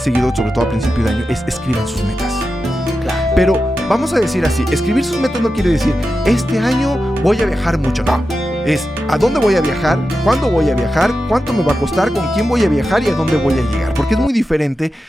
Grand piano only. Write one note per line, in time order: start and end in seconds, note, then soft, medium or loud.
0.00 0.15 D5 medium
0.15 0.37 G5 loud
0.38 0.60 F5 medium
0.61 0.74 B4 loud
1.29 1.66 F3 medium
1.29 1.66 F4 medium
1.29 1.66 F5 medium
1.74 2.11 A3 medium
1.74 2.11 A4 medium
1.74 2.11 C5 medium
2.19 2.37 B3 medium
2.19 2.38 B4 medium
2.19 2.38 D5 medium
2.41 2.78 F3 medium
2.41 2.78 F4 medium
2.41 2.79 F5 medium
2.86 3.23 E3 medium
2.86 3.24 E4 medium
2.86 3.24 E5 medium
3.32 3.69 G3 medium
3.32 3.69 G4 medium
3.32 3.69 B4 medium
3.77 4.14 B3 medium
3.77 4.14 B4 medium
3.77 4.14 D5 medium
4.22 4.59 B3 medium
4.22 4.59 B4 medium
4.22 4.60 D5 medium
4.67 4.86 F3 medium
4.67 4.86 F4 medium
4.67 4.86 F5 medium
4.90 5.27 F3 medium
4.90 5.27 F4 medium
4.90 5.28 F5 medium
5.36 5.73 A3 medium
5.36 5.73 A4 medium
5.36 5.73 C5 medium
5.81 5.99 B3 medium
5.81 5.99 B4 medium
5.81 5.99 D5 medium
6.04 6.40 F3 medium
6.04 6.41 F4 medium
6.04 6.41 F5 medium
6.48 6.85 E3 medium
6.48 6.86 E4 medium
6.48 6.86 E5 medium
6.94 7.31 G3 medium
6.94 7.31 G4 medium
6.94 7.31 B4 medium
7.38 7.76 B3 medium
7.38 7.76 B4 medium
7.38 7.76 D5 medium
7.84 8.21 B3 medium
7.84 8.21 B4 medium
7.84 8.21 D5 medium
8.29 8.48 F3 medium
8.29 8.48 F4 medium
8.29 8.48 F5 medium
8.52 8.89 F3 medium
8.52 8.89 F4 medium
8.52 8.89 F5 medium
8.97 9.34 A3 medium
8.97 9.35 A4 medium
8.97 9.35 C5 medium
9.42 9.61 B3 medium
9.42 9.61 B4 medium
9.42 9.61 D5 medium
9.65 10.02 F3 medium
9.65 10.03 F4 medium
9.65 10.03 F5 medium
10.11 10.48 E3 medium
10.11 10.48 E4 medium
10.11 10.48 E5 medium
10.56 10.93 G3 medium
10.56 10.93 G4 medium
10.56 10.94 B4 medium
11.01 11.38 B3 medium
11.01 11.38 B4 medium
11.01 11.39 D5 medium
11.46 11.84 B3 medium
11.46 11.84 B4 medium
11.46 11.84 D5 medium
11.91 12.10 F3 medium
11.91 12.10 F4 medium
11.91 12.11 F5 medium
12.14 12.52 F3 medium
12.14 12.52 F4 medium
12.14 12.52 F5 medium
12.60 12.97 A3 medium
12.60 12.97 A4 medium
12.60 12.97 C5 medium
13.05 13.24 B3 medium
13.05 13.24 B4 medium
13.05 13.24 D5 medium
13.27 13.65 F3 medium
13.27 13.65 F4 medium
13.27 13.65 F5 medium
13.73 14.10 E3 medium
13.73 14.10 E4 medium
13.73 14.10 E5 medium
14.18 14.27 G3 medium
14.18 14.27 G4 medium
14.18 14.27 B4 medium